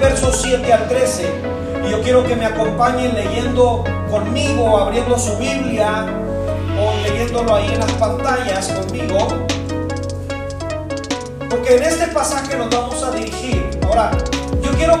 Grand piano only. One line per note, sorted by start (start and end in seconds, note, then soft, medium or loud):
0.00 0.65 F#2 medium
0.00 0.23 C#3 medium
0.00 0.43 F#3 medium
0.00 0.03 A3 loud
0.00 0.64 A3 medium
0.00 0.66 C#4 medium
0.64 1.64 C#3 medium
0.84 1.85 E3 medium
1.04 2.04 G#3 medium
1.24 1.63 B3 medium
1.44 2.45 C#4 medium
1.64 2.65 B3 medium
2.25 3.25 C#3 medium
2.45 3.45 E3 medium
2.65 3.65 G#3 medium
2.85 3.24 B3 medium
3.06 3.86 C#4 medium
3.26 3.86 B3 medium
3.86 4.86 F#2 medium
4.06 5.06 C#3 medium
4.26 5.27 F#3 medium
4.46 4.85 A3 loud
4.66 5.67 C#4 medium
4.86 5.87 A3 medium
5.47 6.47 F#2 medium
5.67 6.68 C#3 medium
5.87 6.88 F#3 medium
6.07 6.46 A3 medium
6.27 7.08 C#4 medium
6.48 7.08 A3 medium
7.08 8.09 C#3 medium
7.28 8.29 E3 medium
7.48 8.49 G#3 medium
7.69 8.07 B3 loud
7.89 8.89 C#4 medium
8.08 9.09 B3 medium
8.69 9.70 C#3 medium
8.89 9.90 E3 medium
9.09 10.10 G#3 medium
9.29 9.68 B3 loud
9.50 10.30 C#4 medium
9.70 10.30 B3 medium
13.52 14.53 C#3 medium
13.73 14.73 E3 medium
13.92 14.93 G#3 medium
14.13 14.51 B3 loud
14.33 14.96 C#4 medium
14.53 14.96 B3 medium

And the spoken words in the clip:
versos 7 al 13. Y yo quiero que me acompañen leyendo conmigo, abriendo su Biblia o leyéndolo ahí en las pantallas conmigo. Porque en este pasaje nos vamos a dirigir. Ahora, yo quiero